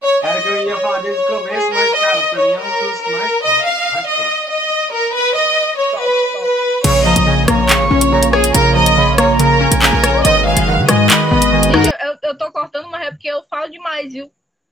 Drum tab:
CC |----------------|----------------|----------------|----------------|
HH |----------------|----------------|----------------|----------------|
CP |----------------|----------------|----------------|----------------|
SD |----------------|----------------|----------------|----------------|

CC |x---------------|----------------|----------------|
HH |x--x--x-x--x-x-x|x--x--x-x--x--x-|x--x--x-x--x-x-x|
CP |--------x-------|------------x---|--------x-------|
SD |------r-------r-|------r-------r-|------r-------r-|